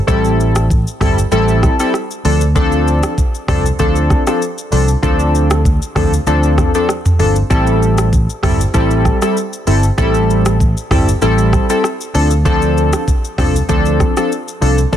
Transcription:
0.07 A1 G3 C4 E4 A4, kick, shaker
0.24 shaker
0.40 shaker
0.56 cross-stick, shaker
0.70 kick, shaker
0.87 shaker
1.01 G1 G3 C4 E4 A4, kick, cross-stick, mid tom, open hi-hat, shaker
1.18 shaker
1.32 A1 G3 C4 E4 A4, shaker
1.48 shaker
1.63 kick, cross-stick, shaker
1.80 G3 C4 E4 A4, shaker
1.94 cross-stick, shaker
2.11 shaker
2.25 D2 F3 C4 D4 A4, open hi-hat, shaker
2.41 shaker
2.55 F3 C4 D4 A4, kick, shaker
2.72 shaker
2.88 shaker
3.03 cross-stick, shaker
3.18 kick, shaker
3.35 shaker
3.48 C2 F3 C4 D4 A4, kick, cross-stick, mid tom, open hi-hat, shaker
3.66 shaker
3.79 D2 F3 C4 D4 A4, kick, shaker
3.96 shaker
4.10 kick, cross-stick, shaker
4.27 F3 C4 D4 A4, cross-stick, shaker
4.42 shaker
4.58 shaker
4.72 C2 F3 C4 D4 A4, open hi-hat, shaker
4.88 shaker
5.03 D2 F3 C4 D4 A4, kick, shaker
5.19 shaker
5.35 shaker
5.50 cross-stick, shaker
5.65 kick, shaker
5.82 shaker
5.95 D2 F3 C4 D4 A4, kick, cross-stick, mid tom, open hi-hat, shaker
6.13 shaker
6.27 D2 F3 C4 D4 A4, shaker
6.43 shaker
6.58 kick, cross-stick, mid tom, shaker
6.74 F3 C4 D4 A4, shaker
6.89 cross-stick, shaker
7.06 mid tom, shaker
7.19 G1 F3 C4 D4 A4, open hi-hat, shaker
7.36 shaker
7.50 A1 G3 C4 E4 A4, kick, shaker
7.67 shaker
7.82 shaker
7.98 cross-stick, shaker
8.13 kick, shaker
8.30 shaker
8.43 G1 G3 C4 E4 A4, kick, cross-stick, mid tom, open hi-hat, shaker
8.61 shaker
8.74 A1 G3 C4 E4 A4, kick, shaker
8.91 shaker
9.05 kick, cross-stick, shaker
9.22 G3 C4 E4 A4, cross-stick, shaker
9.37 shaker
9.53 shaker
9.67 G1 G3 C4 E4 A4, open hi-hat, shaker
9.83 shaker
9.98 A1 G3 C4 E4 A4, kick, shaker
10.14 shaker
10.30 shaker
10.46 cross-stick, shaker
10.60 kick, shaker
10.77 shaker
10.91 G1 G3 C4 E4 A4, kick, cross-stick, mid tom, open hi-hat, shaker
11.08 shaker
11.22 A1 G3 C4 E4 A4, shaker
11.38 shaker
11.53 kick, cross-stick, shaker
11.70 G3 C4 E4 A4, shaker
11.84 cross-stick, shaker
12.01 shaker
12.14 D2 F3 C4 D4 A4, open hi-hat, shaker
12.31 shaker
12.45 F3 C4 D4 A4, kick, shaker
12.62 shaker
12.77 shaker
12.93 cross-stick, shaker
13.08 kick, shaker
13.25 shaker
13.38 C2 F3 C4 D4 A4, kick, cross-stick, mid tom, open hi-hat, shaker
13.56 shaker
13.69 D2 F3 C4 D4 A4, kick, shaker
13.85 shaker
14.00 kick, cross-stick, shaker
14.17 F3 C4 D4 A4, cross-stick, shaker
14.32 shaker
14.48 shaker
14.61 C2 F3 C4 D4 A4, open hi-hat, shaker
14.78 shaker
14.92 D2 F3 C4 D4 A4, kick, shaker

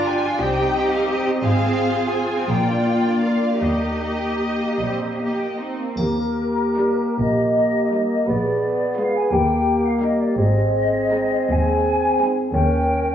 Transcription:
Already playing: G1 D4 F4 D5
0.06 G4 G#5
0.26 F4
0.40 C2 C4 D#4 G4 D#5 G5
0.61 D#4
0.79 G4
0.93 A#4 F5
1.10 G4 D#5
1.31 D#4
1.44 G#1 G#3 F4 G#4 C5 F5
1.64 C4
1.82 F4
1.98 G#4
2.12 F4 G#5
2.33 C4
2.49 A#1 A#3 F4 D5 G5
2.67 D4
2.85 F4
3.05 D4
3.23 A#3 F5
3.41 D4
3.62 D#2 G3 D#4 G4 D#5
3.81 A#3
4.01 D#4
4.19 G4
4.39 D#4
4.59 A#3
4.79 A#1 G3 C4
4.99 A#3
5.19 A#3 D#4
5.40 G4
5.59 C4 D#4
5.78 A#3
5.96 D#2 A#3 G4 A#4, triangle
6.78 G3 D#4 A#4
7.18 A#1 A#2 D#5
7.91 G3 D#4 A#4
8.26 A#1 A#2 B3 G#4 D5
8.96 G#3 F4 B4 F5
9.16 G#5
9.31 D#2 A#3 G4 G5
9.85 F5
10.01 G3 D#4 A#4 D#5
10.20 D5
10.37 G#1 G#2 C4 G#4 D#5
11.12 G#3 D#4 C5
11.50 D#2 G#5
12.20 G#3 D#4 C5
12.53 D#2 C#4 A#4 G5

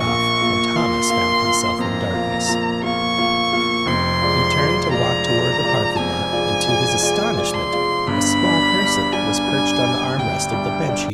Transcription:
Already playing: A#1 A#2 C#6
0.06 A#3 F4 F5
0.41 A#3 F4 F5
0.75 A#3 F4 F5 C6
1.10 A#3 F4 F5
1.43 A#3 F4 F5
1.79 F2 A#5
2.13 A#3 F4 F5
2.48 A#3 F4 F5
2.83 A#3 F4 F5 C#6
3.18 A#3 F4 F5
3.53 A#3 F4 F5
3.86 F1 F2 C6
4.22 G#3 F4 D5
4.57 G#3 F4 D5
4.92 G#3 F4 D5 A#5
5.29 G#3 F4 D5
5.63 G#3 F4 D5
5.97 F2 G#5
6.32 G#3 F4 D5
6.67 G#3 F4 D5
7.02 G#3 F4 D5
7.37 G#3 F4 D5
7.54 C6
7.72 G#3 F4 D5
8.07 G1 G2 B5
8.43 G3 D4 D5
8.79 G3 D4 D5
9.12 G3 D4 D5 G#5
9.48 G3 D4 D5
9.82 G3 D4 D5
10.18 D2 G5
10.53 G3 D4 D5
10.88 G3 D4 D5

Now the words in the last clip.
off, and Thomas found himself in darkness. He turned to walk toward the parking lot, and to his astonishment, a small person was perched on the armrest of the bench he